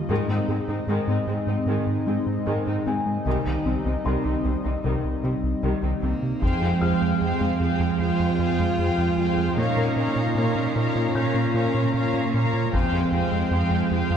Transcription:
Already playing: analog synth pad D#5
0.09 analog synth bass G#2, cello section G#2, viola section D#3 G#3, synth pluck G#3, analog synth pad G#3 C4 D#4
0.28 analog synth bass G#2, cello section G#2, synth pluck C4, viola section C4 D#4
0.48 analog synth bass G#2, cello section G#2, viola section G#3 C4, synth pluck G#4
0.68 analog synth bass G#2, cello section G#2, viola section C4 D#4, synth pluck G#4
0.87 analog synth bass G#2, cello section G#2, viola section D#3 G#3, synth pluck G#3
1.08 analog synth bass G#2, cello section G#2, synth pluck C4, viola section C4 D#4
1.27 analog synth bass G#2, cello section G#2, viola section G#3 C4, synth pluck C4
1.47 analog synth bass G#2, cello section G#2, viola section C4 D#4, synth pluck C4
1.66 analog synth bass G#2, cello section G#2, viola section D#3 G#3, synth pluck G#3
1.87 analog synth bass G#2
2.07 cello section G#2, analog synth bass G#3, viola section G#3 C4, synth pluck D#4
2.26 analog synth bass G#2
2.47 cello section G#2, analog synth bass G#2, viola section D#3 G#3, synth pluck G#3
2.66 analog synth bass G#2, cello section G#2, synth pluck C4, viola section C4 D#4
2.86 analog synth bass G#2, cello section G#2, viola section G#3 C4, synth pluck C4, felt piano G#5
3.06 analog synth bass G#3
3.25 analog synth bass C2, synth pluck C3, cello section C3, viola section D#3 G3, analog synth pad G3 D#5
3.46 analog synth bass C2, cello section C3, synth pluck D#3, viola section C4 D#4
3.65 analog synth bass C2, cello section C3, viola section G3 C4, synth pluck C4
3.85 analog synth bass C2, cello section C3, synth pluck C4, viola section C4 D#4
4.05 analog synth bass C2, cello section C3, synth pluck C3, viola section D#3 G3, felt piano C6
4.25 analog synth bass C2, cello section C3, synth pluck D#3, viola section C4 D#4
4.45 analog synth bass C2, cello section C3, synth pluck D#3, viola section G3 C4
4.64 analog synth bass C2, cello section C3, synth pluck D#3, viola section C4 D#4
4.84 analog synth bass C2, cello section C3, synth pluck C3, viola section D#3 G3
5.04 analog synth bass C2
5.24 analog synth bass C3, cello section C3, synth pluck G3, viola section G3 C4
5.44 analog synth bass C2
5.63 analog synth bass C2, synth pluck C3, cello section C3, viola section D#3 G3
5.83 analog synth bass C2, cello section C3, synth pluck D#3, viola section C4 D#4
6.02 analog synth bass C2, cello section C3, synth pluck D#3, viola section G3 C4, cello A#3
6.23 analog synth bass C3
6.41 cello section F2, analog synth bass F2, synth pluck F3, analog synth pad G#3 C4 F5 G5, cello C4, viola section G#4 C5, violin section F5 G5, taiko
6.62 analog synth bass F2, synth pluck F4
6.81 analog synth bass F2, synth pluck F4, viola section G#4 C5, violin section F5 G5, felt piano F6
7.01 analog synth bass F2, synth pluck G#3
7.21 cello section F2, analog synth bass F2, synth pluck F3, viola section G#4 C5, violin section F5 G5
7.41 analog synth bass F2, synth pluck G#3
7.60 analog synth bass F2, synth pluck F4, viola section G#4 C5, violin section F5 G5
7.80 analog synth bass F2, synth pluck F3
7.99 analog synth bass F2, cello section F2, cello F4, viola section G#4 C5, violin section F5 G5
8.20 analog synth bass F2, synth pluck G#3
8.39 analog synth bass F2, synth pluck F3, viola section G#4 C5, violin section F5 G5
8.59 analog synth bass F2, synth pluck G#3
8.78 analog synth bass F2, cello section F2, viola section G#4 C5, violin section F5 G5
8.98 analog synth bass F2, synth pluck F3
9.18 analog synth bass F2, synth pluck F4, viola section G#4 C5, violin section F5 G5
9.38 analog synth bass F2, synth pluck G#3
9.57 analog synth bass A#2, cello section A#2, synth pluck A#3, analog synth pad A#3 C#4 F4, cello D#4, viola section A#4 C#5, violin section F5 A#5
9.77 analog synth bass A#2, synth pluck A#4
9.96 analog synth bass A#2, viola section A#4 C#5, synth pluck A#4, violin section F5 A#5
10.16 analog synth bass A#2, synth pluck C#4
10.35 analog synth bass A#2, cello section A#2, synth pluck A#3, viola section A#4 C#5, violin section F5 A#5
10.55 analog synth bass A#2, synth pluck C#4
10.76 analog synth bass A#2, viola section A#4 C#5, synth pluck A#4, violin section F5 A#5
10.96 analog synth bass A#2, synth pluck A#3
11.15 analog synth bass A#2, cello section A#2, cello C#4, viola section A#4 C#5, violin section F5 A#5, felt piano G6
11.34 analog synth bass A#2, synth pluck C#4
11.54 analog synth bass A#2, synth pluck A#3, viola section A#4 C#5, violin section F5 A#5
11.74 analog synth bass A#2, synth pluck C#4
11.94 analog synth bass A#2, cello section A#2, viola section A#4 C#5, violin section F5 A#5
12.14 analog synth bass A#2, synth pluck A#3
12.34 analog synth bass A#2, viola section A#4 C#5, synth pluck A#4, violin section F5 A#5
12.54 analog synth bass A#2, synth pluck C#4
12.73 analog synth bass F2, cello section F2, synth pluck F3, analog synth pad G#3 C4 F5 G5, cello C4, viola section G#4 C5, violin section F5 G5, taiko
12.92 analog synth bass F2, synth pluck F4
13.12 analog synth bass F2, synth pluck F4, viola section G#4 C5, violin section F5 G5
13.32 analog synth bass F2, synth pluck G#3
13.51 analog synth bass F2, cello section F2, synth pluck F3, viola section G#4 C5, violin section F5 G5
13.70 analog synth bass F2, synth pluck G#3
13.91 analog synth bass F2, synth pluck F4, viola section G#4 C5, violin section F5 G5
14.10 analog synth bass F2, synth pluck F3

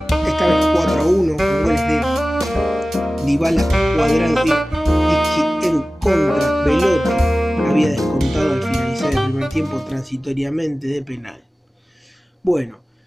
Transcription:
Already playing: grand piano G3 C4 F4 A#4 D5
0.09 upright bass D2, tenor saxophone D#4, kick, ride
0.22 upright bass D#2
0.48 grand piano G3 C4 F4 A#4 D5
0.61 closed hi-hat
0.74 snare
0.86 grand piano G3 C4 F4 A#4 D5, snare
1.00 open hi-hat
1.38 upright bass D#2, tenor saxophone G3, open hi-hat
1.63 tenor saxophone A#3, kick
1.77 closed hi-hat
2.02 tenor saxophone C4, open hi-hat
2.15 tenor saxophone D4, closed hi-hat
2.40 tenor saxophone A#3, snare, ride
2.54 upright bass D#2, grand piano G#3 D4 G4 C5 D#5
2.92 grand piano G3 C4 F4 A#4 D#5, closed hi-hat
3.18 open hi-hat
3.44 snare
3.56 upright bass D2, grand piano G3 C4 F4 A#4 D5, snare
3.70 upright bass A#1, tenor saxophone G3, kick, crash
3.98 tenor saxophone A#3
4.08 grand piano A#3 D#4 G#4 D5 F5, closed hi-hat
4.35 tenor saxophone C4
4.47 tenor saxophone D4, closed hi-hat
4.72 upright bass E2, tenor saxophone D#4
4.85 upright bass D#2, grand piano F3 A#3 D#4 G#4 C5, open hi-hat
5.24 closed hi-hat
5.63 closed hi-hat
6.02 upright bass D#2, tenor saxophone G3, open hi-hat
6.27 grand piano G#3 D4 G4 C5 D#5, tenor saxophone D4
6.41 snare, closed hi-hat
6.66 tenor saxophone C4, kick
6.79 tenor saxophone C4, closed hi-hat
7.04 grand piano G3 C4 F4 A#4 C5, tenor saxophone A#3, snare
7.09 tenor saxophone A#3
7.18 upright bass D#2, open hi-hat
7.57 grand piano F3 A#3 D#4 G#4 C5, high tom
7.70 high tom
7.83 floor tom
7.96 grand piano F3 A#3 D#4 G#4 C5, snare
8.21 kick, crash
8.35 upright bass G2, tenor saxophone G3
8.62 tenor saxophone A#3
8.73 upright bass F2, hi-hat pedal, ride
8.99 grand piano G3 C4 F4 A#4 D5, tenor saxophone D#4, ride
9.03 tenor saxophone D#4
9.12 upright bass G#2, tenor saxophone G4, hi-hat pedal, ride
9.17 tenor saxophone G4
9.41 tenor saxophone D4
9.51 upright bass G2, tenor saxophone D#4, ride
9.55 tenor saxophone D#4
9.64 snare
9.77 snare
9.89 upright bass F2, hi-hat pedal, ride
10.16 grand piano F3 A#3 D#4 G#4 C5
10.28 upright bass D2, snare
10.41 snare
10.54 mid tom

